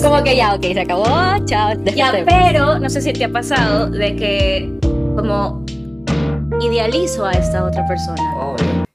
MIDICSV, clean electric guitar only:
0, 0, Header, 1, 2, 480
1, 0, Start_track
1, 0, Tempo, 838106
1, 2766, Time_signature, 12, 3, 24, 8
1, 5069, End_track
2, 0, Start_track
2, 0, Title_t, "Clean electric guitar"
2, 0, Program_c, 0, 27
2, 599, Note_on_c, 0, 58, 70
2, 599, Note_on_c, 0, 62, 74
2, 603, Note_on_c, 0, 52, 62
2, 607, Note_on_c, 0, 48, 54
2, 746, Note_off_c, 0, 58, 0
2, 746, Note_off_c, 0, 62, 0
2, 748, Note_off_c, 0, 52, 0
2, 750, Note_off_c, 0, 48, 0
2, 2027, Note_on_c, 0, 62, 81
2, 2031, Note_on_c, 0, 58, 70
2, 2033, Note_on_c, 0, 52, 63
2, 2037, Note_on_c, 0, 48, 66
2, 2181, Note_off_c, 0, 62, 0
2, 2182, Note_off_c, 0, 58, 0
2, 2183, Note_off_c, 0, 52, 0
2, 2185, Note_off_c, 0, 48, 0
2, 3478, Note_on_c, 0, 62, 62
2, 3483, Note_on_c, 0, 58, 67
2, 3485, Note_on_c, 0, 48, 57
2, 3485, Note_on_c, 0, 52, 60
2, 3626, Note_off_c, 0, 62, 0
2, 3628, Note_off_c, 0, 58, 0
2, 3629, Note_off_c, 0, 48, 0
2, 3630, Note_off_c, 0, 52, 0
2, 4919, Note_on_c, 0, 62, 59
2, 4923, Note_on_c, 0, 58, 63
2, 4926, Note_on_c, 0, 52, 60
2, 4931, Note_on_c, 0, 48, 53
2, 5067, Note_off_c, 0, 62, 0
2, 5069, Note_off_c, 0, 48, 0
2, 5069, Note_off_c, 0, 52, 0
2, 5069, Note_off_c, 0, 58, 0
2, 5069, End_track
0, 0, End_of_file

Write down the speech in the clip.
Como que ya, ok, se acabó, chao, Ya, pero no sé si te ha pasado de que como idealizo a esta otra persona. Obvio.